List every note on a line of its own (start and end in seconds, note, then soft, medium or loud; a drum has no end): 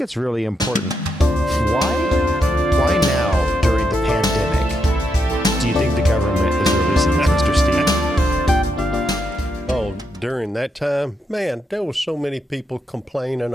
0.60 snare medium
0.75 high tom medium
0.90 mid tom medium
1.05 floor tom loud
1.20 1.42 D2 loud
1.20 5.71 C3 medium
1.20 3.60 D3 medium
1.20 2.07 D3 medium
1.20 8.44 A3 medium
1.20 1.74 C4 medium
1.20 1.75 D4 medium
1.20 3.60 D4 medium
1.20 3.61 F4 medium
1.20 1.75 F4 medium
1.20 1.75 A4 medium
1.20 2.38 C5 loud
1.20 1.75 D5 medium
1.20 kick loud
1.20 closed hi-hat medium
1.36 closed hi-hat medium
1.51 1.72 D2 loud
1.51 closed hi-hat medium
1.66 closed hi-hat medium
1.81 2.03 D2 loud
1.81 2.08 C4 medium
1.81 2.08 D4 medium
1.81 2.08 F4 medium
1.81 2.08 A4 medium
1.81 2.09 D5 medium
1.81 snare loud
1.81 tambourine medium
1.96 closed hi-hat soft
2.11 2.33 E2 loud
2.11 3.20 C4 medium
2.11 3.20 D4 medium
2.11 3.20 F4 medium
2.11 3.20 A4 medium
2.11 3.20 C5 loud
2.11 kick medium
2.11 closed hi-hat medium
2.27 closed hi-hat medium
2.42 2.63 D2 loud
2.42 2.55 F3 medium
2.42 2.55 D4 medium
2.42 2.55 A4 medium
2.42 3.34 D5 loud
2.42 kick loud
2.42 closed hi-hat medium
2.57 closed hi-hat medium
2.72 2.94 E2 loud
2.72 kick medium
2.72 closed hi-hat medium
2.87 3.30 F3 loud
2.87 3.30 D4 loud
2.87 3.30 A4 loud
2.87 closed hi-hat medium
3.02 3.24 D2 loud
3.02 snare loud
3.02 tambourine medium
3.17 closed hi-hat medium
3.33 3.54 G1 loud
3.33 3.63 C5 medium
3.33 kick loud
3.33 open hi-hat medium
3.48 closed hi-hat medium
3.62 3.85 A1 loud
3.62 4.50 A2 medium
3.62 3.90 E4 medium
3.62 5.73 A4 medium
3.62 3.90 A4 medium
3.62 3.91 C5 loud
3.62 3.90 C5 medium
3.62 5.73 E5 medium
3.62 kick loud
3.62 closed hi-hat medium
3.78 closed hi-hat medium
3.93 4.15 A1 loud
3.93 4.06 E4 medium
3.93 4.07 A4 medium
3.93 4.80 A4 medium
3.93 4.07 C5 medium
3.93 closed hi-hat medium
4.08 5.17 A4 medium
4.08 5.17 D5 medium
4.08 5.17 E5 medium
4.08 closed hi-hat medium
4.23 4.45 A1 loud
4.23 snare loud
4.23 tambourine medium
4.38 closed hi-hat soft
4.54 4.75 A#1 medium
4.54 4.82 F4 medium
4.54 kick medium
4.54 closed hi-hat medium
4.69 closed hi-hat medium
4.84 5.06 A1 loud
4.84 4.97 E3 medium
4.84 4.97 C4 medium
4.84 5.14 E4 medium
4.84 4.97 A4 loud
4.84 kick loud
4.84 closed hi-hat medium
4.99 closed hi-hat medium
5.14 5.36 A#1 medium
5.14 5.45 G4 loud
5.14 kick medium
5.14 closed hi-hat medium
5.29 5.73 E3 loud
5.29 5.73 C4 medium
5.29 5.73 A4 loud
5.29 closed hi-hat medium
5.45 5.66 A1 loud
5.45 5.90 A4 loud
5.45 snare loud
5.45 tambourine medium
5.60 closed hi-hat medium
5.75 6.19 D2 loud
5.75 10.86 D3 medium
5.75 6.62 D3 medium
5.75 10.86 F3 medium
5.75 6.56 C4 medium
5.75 8.45 C4 medium
5.75 6.56 D4 medium
5.75 10.86 F4 medium
5.75 6.57 F4 medium
5.75 6.57 A4 medium
5.75 6.57 D5 loud
5.75 open hi-hat medium
5.90 closed hi-hat medium
6.05 7.23 C5 loud
6.05 kick loud
6.05 closed hi-hat medium
6.20 closed hi-hat soft
6.36 6.57 D2 loud
6.36 closed hi-hat medium
6.51 closed hi-hat medium
6.66 6.88 D2 loud
6.66 6.93 C4 medium
6.66 6.93 D4 medium
6.66 6.93 F4 medium
6.66 6.93 A4 medium
6.66 6.93 D5 medium
6.66 snare loud
6.66 tambourine medium
6.81 closed hi-hat soft
6.96 7.18 D2 medium
6.96 8.04 C4 medium
6.96 8.05 D4 medium
6.96 8.05 F4 medium
6.96 8.05 A4 medium
6.96 8.05 D5 loud
6.96 kick medium
6.96 closed hi-hat medium
7.12 closed hi-hat medium
7.26 7.48 D2 loud
7.26 7.39 F3 medium
7.26 7.39 D4 medium
7.26 7.39 A4 medium
7.26 8.20 D5 loud
7.26 kick loud
7.26 closed hi-hat medium
7.42 closed hi-hat medium
7.57 7.79 C2 loud
7.57 kick medium
7.57 closed hi-hat medium
7.72 8.15 F3 medium
7.72 8.15 D4 loud
7.72 8.15 A4 loud
7.72 closed hi-hat medium
7.87 8.09 D2 loud
7.87 snare loud
7.87 tambourine medium
8.02 closed hi-hat medium
8.17 8.39 F1 medium
8.17 8.48 C5 medium
8.17 kick loud
8.17 open hi-hat medium
8.32 closed hi-hat medium
8.47 8.70 G1 loud
8.47 9.35 G2 medium
8.47 10.88 G3 medium
8.47 8.74 A#3 medium
8.47 10.88 A#3 medium
8.47 8.75 D4 medium
8.47 8.75 F4 medium
8.47 8.75 G4 medium
8.47 8.75 D5 medium
8.47 8.62 G5 loud
8.47 kick loud
8.47 closed hi-hat loud
8.63 closed hi-hat medium
8.77 9.00 G1 loud
8.77 8.91 A#3 medium
8.77 8.91 D4 medium
8.77 8.92 F4 medium
8.77 8.92 G4 medium
8.77 8.92 D5 medium
8.77 9.65 F5 loud
8.77 closed hi-hat medium
8.92 10.01 A#3 medium
8.92 10.02 D4 medium
8.92 10.02 F4 medium
8.92 10.02 G4 medium
8.92 10.02 D5 medium
8.92 closed hi-hat medium
9.08 9.30 G1 loud
9.08 snare loud
9.08 tambourine medium
9.24 closed hi-hat soft
9.39 9.60 A1 medium
9.39 kick medium
9.39 closed hi-hat medium
9.54 closed hi-hat medium
9.69 9.91 G1 loud
9.69 9.82 G3 medium
9.69 9.82 F4 medium
9.69 9.82 A#4 loud
9.69 kick loud
9.69 high tom medium
9.99 10.21 A1 medium
9.99 mid tom medium
10.14 10.58 G3 loud
10.14 10.58 F4 loud
10.14 10.58 A#4 loud
10.14 mid tom medium
10.29 10.51 G1 loud
10.29 mid tom medium
10.45 mid tom medium
10.60 10.81 F1 medium
10.60 floor tom loud
10.75 floor tom medium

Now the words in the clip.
it's really important. Why why now during the pandemic do you think the government is releasing this, Mr. Steve? Oh, during that time, man, there was so many people complaining